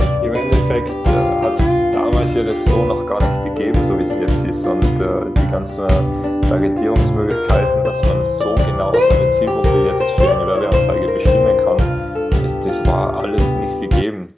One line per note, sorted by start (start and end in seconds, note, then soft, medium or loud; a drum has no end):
0.00 1.04 G2 medium
0.00 0.52 B3 medium
0.00 0.16 D5 loud
0.35 0.88 B4 medium
0.52 1.10 B3 medium
0.52 kick medium
0.89 1.41 G4 medium
1.04 2.13 G2 medium
1.04 1.58 F4 medium
1.04 kick medium
1.42 1.54 G4 medium
1.59 2.67 B3 medium
1.59 2.13 F4 medium
1.59 kick medium
1.94 3.21 D4 soft
2.13 3.20 G2 medium
2.13 3.02 F4 medium
2.13 kick medium
2.50 2.61 G4 medium
2.67 3.59 B3 medium
2.67 3.55 B4 medium
2.67 kick medium
3.20 4.28 G2 medium
3.20 4.09 D4 medium
3.20 kick medium
3.56 5.34 A4 soft
3.74 4.82 B3 medium
3.74 4.63 F4 medium
3.74 kick medium
4.10 5.34 D4 medium
4.28 5.35 G2 medium
4.28 kick medium
4.64 5.34 F4 soft
4.82 5.34 B3 medium
4.82 kick medium
5.36 6.42 G2 medium
5.36 6.22 D4 soft
5.36 kick medium
5.69 7.30 G4 soft
5.89 7.48 B3 medium
5.89 kick medium
6.24 7.48 D4 soft
6.43 6.95 G2 medium
6.43 kick medium
6.77 7.48 F4 soft
6.95 7.29 A2 medium
6.95 kick medium
7.30 7.48 B2 soft
7.30 7.50 A#4 medium
7.48 8.03 C3 medium
7.48 kick medium
7.53 7.69 C5 medium
7.85 8.38 C5 medium
8.03 9.10 E3 medium
8.03 kick medium
8.40 8.58 D5 medium
8.57 9.11 C3 medium
8.57 8.93 D5 loud
8.57 kick medium
8.94 9.46 C5 medium
9.11 9.63 E3 medium
9.11 kick medium
9.47 10.00 G4 medium
9.64 10.72 C3 medium
9.64 10.53 A#4 medium
9.64 kick medium
10.00 10.19 C5 medium
10.18 11.25 C4 medium
10.18 10.62 D5 medium
10.18 kick medium
10.54 11.77 E4 soft
10.62 10.73 C5 medium
10.72 11.78 G2 medium
10.72 11.26 C5 medium
10.72 kick medium
11.08 11.80 A#4 medium
11.25 11.77 C4 medium
11.25 11.80 C5 medium
11.25 kick medium
11.79 12.85 G2 medium
11.79 12.68 F4 medium
11.79 kick medium
12.15 13.92 A4 soft
12.32 13.39 B3 medium
12.32 13.19 G4 medium
12.32 kick medium
12.68 13.91 F4 medium
12.85 13.91 G2 medium
12.85 kick medium
13.20 13.90 G4 medium
13.38 13.91 B3 medium
13.38 kick medium
13.91 14.02 G2 medium
13.91 14.02 F4 soft
13.91 kick medium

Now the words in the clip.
Im Endeffekt äh, hat es damals ja das so noch gar nicht gegeben, so wie es jetzt ist. Und äh, die ganzen Targetierungsmöglichkeiten, dass man so genau seine Zielgruppe jetzt für eine Werbeanzeige bestimmen kann, das, das war alles nicht gegeben.